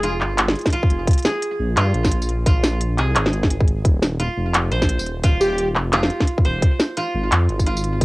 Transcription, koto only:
0.00 0.72 F4 loud
0.00 1.24 G#4 medium
0.73 1.76 F4 medium
1.25 2.98 G#4 medium
1.77 2.46 F4 loud
2.46 4.19 F4 medium
2.98 4.95 G#4 medium
4.20 5.23 F4 medium
4.72 6.43 C5 medium
5.24 5.93 F4 loud
5.93 6.97 F4 medium
6.45 8.04 C5 medium
6.97 7.66 F4 loud
7.66 8.04 F4 medium

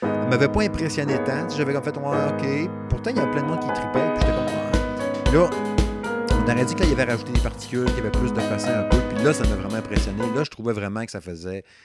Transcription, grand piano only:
0.02 2.09 G#2 medium
0.02 2.09 D#3 medium
0.02 0.91 B3 medium
0.02 0.91 D#4 medium
0.02 0.92 G#4 soft
0.02 0.92 D#5 medium
1.07 1.14 A#3 soft
1.07 1.96 D#4 medium
1.07 1.96 G#4 medium
1.07 1.96 C#5 medium
1.13 1.99 B3 medium
2.12 3.92 G#2 medium
2.12 3.91 D#3 medium
2.12 3.00 B3 medium
2.12 3.00 D#4 medium
2.12 3.01 G#4 medium
2.12 3.01 D#5 medium
3.16 3.69 B3 medium
3.16 3.94 D#4 medium
3.16 3.94 G#4 medium
3.16 3.67 B4 medium
3.43 3.55 D#5 medium
3.57 3.69 F#5 medium
3.69 3.93 B3 medium
3.69 4.18 B4 medium
3.69 3.94 G#5 medium
3.95 4.17 B3 medium
3.95 4.17 D#4 medium
3.95 4.18 G#4 medium
3.95 4.18 D#5 medium
3.95 4.20 B5 medium
4.21 6.27 G#2 soft
4.21 6.27 D#3 soft
4.21 4.73 B3 soft
4.21 4.47 D#4 medium
4.21 4.46 D#5 medium
4.47 4.55 D#4 medium
4.47 4.53 D#5 medium
4.73 4.99 B3 medium
4.73 5.01 B4 medium
4.99 5.07 C#4 medium
4.99 5.05 C#5 medium
5.26 5.51 B3 medium
5.26 5.53 B4 medium
5.52 6.02 G#3 medium
5.52 6.06 G#4 medium
6.03 6.29 A#3 medium
6.03 6.31 A#4 medium
6.30 8.10 G#2 soft
6.30 8.10 D#3 soft
6.30 7.06 B3 medium
6.30 7.05 B4 medium
7.86 8.13 B3 medium
7.86 8.41 B4 medium
8.14 8.48 G#2 soft
8.14 8.49 G#3 soft
8.14 8.49 B3 medium
8.39 8.65 D#4 medium
8.39 8.63 D#5 medium
8.64 8.91 D#4 medium
8.64 8.92 D#5 medium
8.90 8.99 B3 medium
8.90 8.96 B4 medium
9.16 10.19 C#4 medium
9.16 10.25 C#5 medium
10.20 10.44 B3 medium
10.20 10.44 B4 medium

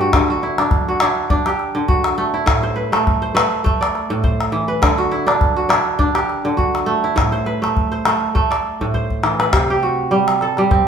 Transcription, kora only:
0.00 0.18 G2 medium
0.00 0.82 A3 medium
0.00 0.30 F#4 medium
0.00 0.36 G4 medium
0.00 1.02 A4 medium
0.00 0.64 B4 medium
0.00 0.73 C5 medium
0.14 1.73 D3 medium
0.30 0.88 F#4 medium
0.43 1.01 E4 medium
0.59 1.01 D4 medium
0.88 1.52 F#4 medium
1.01 1.30 D4 medium
1.01 2.33 E4 medium
1.30 2.98 D4 medium
1.46 1.94 G4 medium
1.75 2.52 D3 medium
1.88 3.34 F#4 medium
2.18 2.92 A3 medium
2.34 3.90 E4 medium
2.46 4.09 A2 medium
2.63 3.21 C5 medium
2.76 3.28 B4 medium
2.92 3.34 A3 medium
3.22 4.23 C5 medium
3.35 3.64 A3 medium
3.35 4.30 B4 medium
3.64 5.64 A3 medium
3.81 4.92 D5 medium
4.10 4.86 A2 medium
4.24 4.74 C5 medium
4.52 4.86 E3 medium
4.68 5.91 B4 medium
4.82 6.44 D3 medium
4.98 5.56 F#4 medium
5.11 5.69 E4 medium
5.27 5.69 D4 medium
5.56 6.21 F#4 medium
5.69 5.98 D4 medium
5.69 7.03 E4 medium
5.99 7.67 D4 medium
6.15 6.63 G4 medium
6.45 7.21 D3 medium
6.57 8.03 F#4 medium
6.86 7.61 A3 medium
7.04 8.61 E4 medium
7.16 8.80 A2 medium
7.32 7.91 C5 medium
7.46 7.98 B4 medium
7.62 8.06 A3 medium
7.92 8.94 C5 medium
8.06 8.34 A3 medium
8.35 10.35 A3 medium
8.50 9.61 D5 medium
8.81 9.57 A2 medium
8.94 9.46 C5 medium
9.23 9.57 E3 medium
9.40 10.62 B4 medium
9.53 10.87 C3 medium
9.70 10.87 G4 medium
9.83 10.64 F#4 medium
10.11 10.57 G3 medium
10.42 10.87 A4 medium
10.58 10.87 G3 medium
10.71 10.87 C4 medium

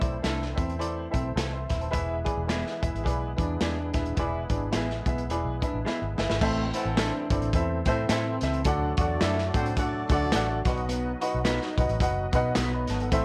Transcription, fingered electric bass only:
0.02 0.22 B1 medium
0.24 0.53 C2 medium
0.58 1.07 E2 medium
1.14 1.34 B1 medium
1.36 1.65 C2 medium
1.70 1.91 D#1 medium
1.94 2.22 E1 loud
2.37 2.62 E1 medium
2.83 2.93 E1 medium
2.94 3.04 G#1 medium
3.06 3.34 B1 medium
3.38 3.59 E2 medium
3.61 3.90 E2 medium
3.94 4.15 D#1 medium
4.17 4.46 E1 medium
4.50 4.70 G#1 medium
4.74 5.02 A1 medium
5.06 5.27 B1 medium
5.29 5.44 E1 medium
5.45 5.60 B1 medium
5.74 5.84 A1 medium
6.02 6.16 G#1 medium
6.19 6.29 G1 medium
6.31 6.41 G#1 medium
6.42 6.70 A1 loud
6.85 7.10 A1 medium
7.30 7.40 G1 medium
7.42 7.52 A1 medium
7.54 7.82 E2 loud
7.87 8.07 A2 medium
8.09 8.38 A2 loud
8.42 8.62 C#2 medium
8.66 8.94 D2 loud
8.98 9.18 E2 medium
9.22 9.50 F#2 loud
9.54 10.03 A2 medium
10.10 10.30 D2 medium
10.34 10.62 A1 medium
10.65 11.14 B1 medium
11.34 11.58 B1 medium
11.78 11.87 B1 medium
11.89 11.99 A1 loud
12.00 12.28 F#1 medium
12.33 12.53 B2 loud
12.57 12.85 B1 loud
12.89 13.09 G#1 medium
13.12 13.25 A1 loud

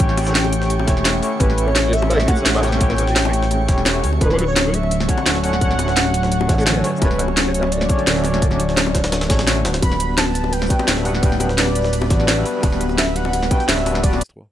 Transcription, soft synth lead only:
0.00 1.23 G5 loud
1.40 1.65 B4 loud
1.67 1.95 C#5 loud
1.93 2.10 E5 loud
2.11 2.27 E5 loud
2.28 2.65 F#5 loud
2.63 4.04 G5 loud
4.21 4.46 B4 loud
4.48 4.76 C#5 loud
4.74 5.09 E5 loud
5.09 5.42 F#5 loud
5.44 6.80 F#5 loud
7.02 7.27 B4 medium
7.29 7.73 C#5 medium
7.72 9.47 D5 loud
9.83 10.19 B5 loud
10.18 10.54 A5 loud
10.53 10.88 G5 loud
11.05 11.24 F#5 loud
11.23 11.57 G5 loud
11.58 12.41 D5 medium
12.98 13.17 E5 loud
13.16 13.50 F#5 loud
13.51 13.67 G5 loud
13.68 14.01 E5 medium
14.03 14.24 D5 loud

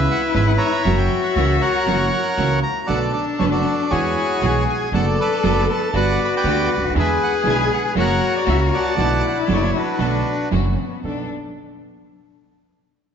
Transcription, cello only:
0.00 0.87 E4 loud
0.85 2.64 F#4 loud
2.92 3.93 D4 medium
3.92 4.44 E4 medium
4.42 4.96 G#4 medium
4.94 5.96 A4 loud
5.94 6.98 F#4 loud
6.96 7.97 G#4 loud
7.98 9.01 F#4 loud
8.99 10.02 E4 loud
10.00 10.53 D4 medium
10.51 10.81 C#4 medium
10.80 11.05 B3 medium
11.05 11.28 D4 medium

